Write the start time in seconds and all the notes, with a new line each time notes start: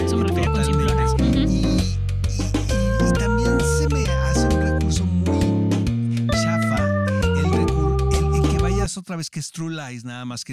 Already playing: F2 F3 C4 E4 G4 A4
0.28 F4, ride
0.43 D2 A4, kick, ride
0.73 ride
0.88 C2, kick, hi-hat pedal, ride
1.18 D3 F#3 C4 D#4, ride
1.33 A1, kick, ride
1.63 D3 F#3 C4 D#4, ride
1.78 F#1, kick, hi-hat pedal, ride
2.09 ride
2.24 G1, kick, ride
2.39 snare
2.54 snare, ride
2.69 A1 C5, kick, hi-hat pedal, ride
2.99 F3 A#3 C4, ride
3.14 A#1 A#4, kick, ride
3.45 F3 A#3 C4, ride
3.59 D2, kick, hi-hat pedal, ride
3.90 A4, ride
4.05 C2 C5, kick, ride
4.35 A#3 D#4 G4, ride
4.50 D#2, kick, hi-hat pedal, ride
4.81 ride
4.96 F2, kick, ride
5.26 F3 C#4 D#4 A4, ride
5.41 G#2, kick, hi-hat pedal, ride
5.71 snare, ride
5.86 A#2, kick, ride
6.17 ride
6.29 A2 D5, kick, hi-hat pedal, ride
6.33 E5
6.62 ride
6.77 G2 D5, kick, ride
7.07 C5, ride
7.22 F2 A#4, kick, hi-hat pedal, ride
7.44 F#4
7.51 A#3 E4 G4 A4, ride
7.68 C2, kick, ride
7.99 ride
8.13 D2, kick, hi-hat pedal, ride
8.44 snare, ride
8.59 A#1, kick, ride